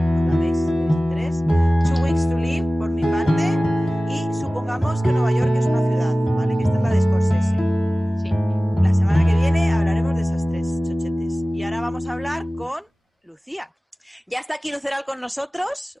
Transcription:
0, 0, Header, 1, 2, 480
1, 0, Start_track
1, 0, Key_signature, 4, "major"
1, 0, Tempo, 592885
1, 1201, Time_signature, 3, 2, 24, 8
1, 4564, Tempo, 628272
1, 5524, Tempo, 677966
1, 6004, Tempo, 729040
1, 6484, Tempo, 794702
1, 6964, Tempo, 834492
1, 9790, End_track
2, 0, Start_track
2, 0, Title_t, "Steel-string acoustic guitar"
2, 0, Program_c, 0, 25
2, 0, Note_on_c, 0, 40, 75
2, 0, Note_on_c, 0, 52, 57
2, 0, Note_on_c, 0, 59, 50
2, 0, Note_on_c, 0, 64, 54
2, 0, Note_on_c, 0, 66, 73
2, 249, Note_off_c, 0, 52, 0
2, 259, Note_on_c, 0, 52, 62
2, 539, Note_off_c, 0, 64, 0
2, 548, Note_on_c, 0, 64, 45
2, 714, Note_off_c, 0, 52, 0
2, 724, Note_on_c, 0, 52, 55
2, 1187, Note_off_c, 0, 64, 0
2, 1191, Note_off_c, 0, 59, 0
2, 1191, Note_off_c, 0, 66, 0
2, 1192, Note_off_c, 0, 40, 0
2, 1202, Note_on_c, 0, 40, 72
2, 1210, Note_on_c, 0, 68, 70
2, 1496, Note_on_c, 0, 59, 50
2, 1690, Note_on_c, 0, 64, 55
2, 2437, Note_off_c, 0, 59, 0
2, 2443, Note_off_c, 0, 64, 0
2, 2447, Note_on_c, 0, 59, 56
2, 2448, Note_off_c, 0, 68, 0
2, 2453, Note_on_c, 0, 64, 57
2, 2458, Note_on_c, 0, 68, 66
2, 2616, Note_off_c, 0, 59, 0
2, 2620, Note_off_c, 0, 64, 0
2, 2622, Note_off_c, 0, 68, 0
2, 2637, Note_off_c, 0, 40, 0
2, 2638, Note_off_c, 0, 52, 0
2, 2641, Note_on_c, 0, 45, 67
2, 2647, Note_on_c, 0, 52, 59
2, 2652, Note_on_c, 0, 61, 64
2, 2663, Note_on_c, 0, 64, 60
2, 2666, Note_on_c, 0, 68, 68
2, 2932, Note_off_c, 0, 61, 0
2, 2949, Note_on_c, 0, 61, 51
2, 3125, Note_off_c, 0, 64, 0
2, 3135, Note_on_c, 0, 64, 51
2, 3601, Note_off_c, 0, 45, 0
2, 3610, Note_on_c, 0, 44, 53
2, 3892, Note_off_c, 0, 44, 0
2, 3899, Note_on_c, 0, 45, 57
2, 4066, Note_off_c, 0, 64, 0
2, 4069, Note_off_c, 0, 61, 0
2, 4071, Note_off_c, 0, 68, 0
2, 4085, Note_off_c, 0, 52, 0
2, 4086, Note_on_c, 0, 47, 67
2, 4087, Note_off_c, 0, 45, 0
2, 4090, Note_on_c, 0, 69, 63
2, 4386, Note_on_c, 0, 57, 46
2, 4577, Note_on_c, 0, 63, 52
2, 5043, Note_on_c, 0, 45, 54
2, 5330, Note_off_c, 0, 45, 0
2, 5333, Note_on_c, 0, 44, 57
2, 5507, Note_off_c, 0, 69, 0
2, 5508, Note_off_c, 0, 63, 0
2, 5527, Note_off_c, 0, 44, 0
2, 5528, Note_off_c, 0, 47, 0
2, 5530, Note_on_c, 0, 42, 63
2, 5536, Note_on_c, 0, 69, 55
2, 5806, Note_off_c, 0, 57, 0
2, 5815, Note_on_c, 0, 57, 46
2, 6010, Note_on_c, 0, 64, 50
2, 6486, Note_off_c, 0, 42, 0
2, 6489, Note_on_c, 0, 44, 50
2, 6763, Note_off_c, 0, 44, 0
2, 6765, Note_on_c, 0, 42, 52
2, 6943, Note_off_c, 0, 64, 0
2, 6945, Note_off_c, 0, 69, 0
2, 6963, Note_off_c, 0, 42, 0
2, 6965, Note_on_c, 0, 40, 52
2, 6968, Note_off_c, 0, 57, 0
2, 6992, Note_on_c, 0, 52, 56
2, 7021, Note_on_c, 0, 59, 51
2, 7051, Note_on_c, 0, 64, 53
2, 7078, Note_on_c, 0, 68, 42
2, 8978, Note_off_c, 0, 40, 0
2, 9005, Note_off_c, 0, 52, 0
2, 9035, Note_off_c, 0, 59, 0
2, 9064, Note_off_c, 0, 64, 0
2, 9092, Note_off_c, 0, 68, 0
2, 9790, End_track
0, 0, End_of_file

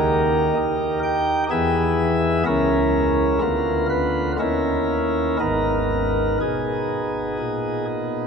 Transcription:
0, 0, Header, 1, 2, 480
1, 0, Start_track
1, 0, Key_signature, 5, "minor"
1, 0, Tempo, 955414
1, 1236, Time_signature, 3, 2, 24, 8
1, 2205, Tempo, 998336
1, 4069, End_track
2, 0, Start_track
2, 0, Title_t, "Pipe organ"
2, 0, Program_c, 0, 19
2, 0, Note_on_c, 0, 39, 69
2, 0, Note_on_c, 0, 51, 69
2, 0, Note_on_c, 0, 63, 49
2, 0, Note_on_c, 0, 67, 49
2, 0, Note_on_c, 0, 70, 104
2, 267, Note_off_c, 0, 39, 0
2, 267, Note_off_c, 0, 51, 0
2, 272, Note_off_c, 0, 63, 0
2, 282, Note_on_c, 0, 63, 65
2, 498, Note_off_c, 0, 70, 0
2, 519, Note_on_c, 0, 79, 106
2, 721, Note_off_c, 0, 79, 0
2, 737, Note_off_c, 0, 67, 0
2, 743, Note_off_c, 0, 63, 0
2, 755, Note_on_c, 0, 68, 49
2, 757, Note_on_c, 0, 40, 65
2, 757, Note_on_c, 0, 52, 68
2, 758, Note_on_c, 0, 59, 45
2, 758, Note_on_c, 0, 76, 106
2, 1221, Note_off_c, 0, 40, 0
2, 1221, Note_off_c, 0, 68, 0
2, 1222, Note_off_c, 0, 52, 0
2, 1222, Note_off_c, 0, 59, 0
2, 1222, Note_off_c, 0, 76, 0
2, 1235, Note_on_c, 0, 37, 64
2, 1235, Note_on_c, 0, 70, 100
2, 1236, Note_on_c, 0, 49, 66
2, 1236, Note_on_c, 0, 64, 46
2, 1237, Note_on_c, 0, 61, 47
2, 1701, Note_off_c, 0, 37, 0
2, 1701, Note_off_c, 0, 49, 0
2, 1701, Note_off_c, 0, 61, 0
2, 1701, Note_off_c, 0, 64, 0
2, 1715, Note_on_c, 0, 50, 62
2, 1716, Note_on_c, 0, 38, 64
2, 1716, Note_on_c, 0, 59, 52
2, 1716, Note_on_c, 0, 65, 47
2, 1938, Note_off_c, 0, 70, 0
2, 1958, Note_on_c, 0, 71, 92
2, 2168, Note_off_c, 0, 71, 0
2, 2190, Note_off_c, 0, 50, 0
2, 2191, Note_off_c, 0, 38, 0
2, 2191, Note_off_c, 0, 59, 0
2, 2191, Note_off_c, 0, 65, 0
2, 2207, Note_on_c, 0, 39, 57
2, 2207, Note_on_c, 0, 51, 62
2, 2207, Note_on_c, 0, 64, 41
2, 2208, Note_on_c, 0, 61, 42
2, 2208, Note_on_c, 0, 70, 80
2, 2674, Note_off_c, 0, 39, 0
2, 2674, Note_off_c, 0, 51, 0
2, 2675, Note_off_c, 0, 61, 0
2, 2675, Note_off_c, 0, 64, 0
2, 2675, Note_off_c, 0, 70, 0
2, 2690, Note_on_c, 0, 32, 56
2, 2691, Note_on_c, 0, 44, 52
2, 2691, Note_on_c, 0, 63, 42
2, 2691, Note_on_c, 0, 70, 91
2, 2692, Note_on_c, 0, 59, 37
2, 3161, Note_off_c, 0, 32, 0
2, 3161, Note_off_c, 0, 44, 0
2, 3161, Note_off_c, 0, 70, 0
2, 3176, Note_on_c, 0, 47, 52
2, 3176, Note_on_c, 0, 68, 60
2, 3635, Note_off_c, 0, 47, 0
2, 3651, Note_on_c, 0, 46, 55
2, 3869, Note_off_c, 0, 68, 0
2, 4069, Note_off_c, 0, 46, 0
2, 4069, Note_off_c, 0, 59, 0
2, 4069, Note_off_c, 0, 63, 0
2, 4069, End_track
0, 0, End_of_file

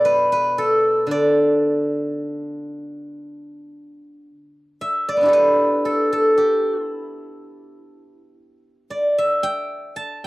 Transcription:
0, 0, Header, 1, 2, 480
1, 0, Start_track
1, 0, Tempo, 1065719
1, 491, Time_signature, 2, 2, 24, 8
1, 1458, Tempo, 1036269
1, 4713, End_track
2, 0, Start_track
2, 0, Title_t, "Guzheng"
2, 0, Program_c, 0, 107
2, 0, Note_on_c, 0, 47, 51
2, 0, Note_on_c, 0, 69, 75
2, 0, Note_on_c, 0, 74, 78
2, 22, Note_on_c, 0, 71, 82
2, 143, Note_off_c, 0, 71, 0
2, 144, Note_on_c, 0, 71, 75
2, 260, Note_off_c, 0, 69, 0
2, 262, Note_on_c, 0, 69, 71
2, 480, Note_on_c, 0, 50, 47
2, 489, Note_off_c, 0, 47, 0
2, 499, Note_off_c, 0, 74, 0
2, 500, Note_on_c, 0, 74, 75
2, 1065, Note_off_c, 0, 71, 0
2, 1251, Note_off_c, 0, 69, 0
2, 1332, Note_off_c, 0, 74, 0
2, 1937, Note_off_c, 0, 50, 0
2, 2188, Note_on_c, 0, 76, 75
2, 2314, Note_on_c, 0, 74, 77
2, 2352, Note_on_c, 0, 59, 32
2, 2372, Note_on_c, 0, 62, 40
2, 2380, Note_on_c, 0, 64, 45
2, 2392, Note_on_c, 0, 67, 51
2, 2406, Note_on_c, 0, 69, 50
2, 2428, Note_on_c, 0, 71, 84
2, 2667, Note_off_c, 0, 69, 0
2, 2669, Note_on_c, 0, 69, 65
2, 2794, Note_off_c, 0, 69, 0
2, 2796, Note_on_c, 0, 69, 67
2, 2910, Note_off_c, 0, 67, 0
2, 2912, Note_on_c, 0, 67, 66
2, 2985, Note_off_c, 0, 76, 0
2, 3134, Note_off_c, 0, 64, 0
2, 3134, Note_off_c, 0, 67, 0
2, 3134, Note_on_c, 0, 64, 66
2, 3170, Note_off_c, 0, 74, 0
2, 3375, Note_off_c, 0, 71, 0
2, 3668, Note_off_c, 0, 62, 0
2, 3787, Note_off_c, 0, 59, 0
2, 3812, Note_off_c, 0, 69, 0
2, 4003, Note_off_c, 0, 64, 0
2, 4083, Note_on_c, 0, 74, 58
2, 4213, Note_on_c, 0, 76, 73
2, 4327, Note_on_c, 0, 79, 91
2, 4573, Note_on_c, 0, 81, 80
2, 4701, Note_off_c, 0, 79, 0
2, 4713, Note_off_c, 0, 74, 0
2, 4713, Note_off_c, 0, 76, 0
2, 4713, Note_off_c, 0, 81, 0
2, 4713, End_track
0, 0, End_of_file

